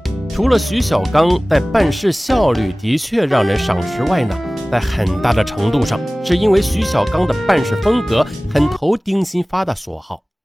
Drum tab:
HH |xxxxxxx|-------|xxxxxxx|xxxxxxx|
SD |--ooo--|o-oo---|--o--o-|-oo--o-|
BD |o--oooo|o-oo---|o--o--o|o---ooo|

HH |xxxxxxx|
SD |-oo-o-o|
BD |o--o--o|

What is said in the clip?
除了徐小刚在办事效率的确让人赏识外呢，在很大的程度上是因为徐小刚的办事风格很投丁新发的所好。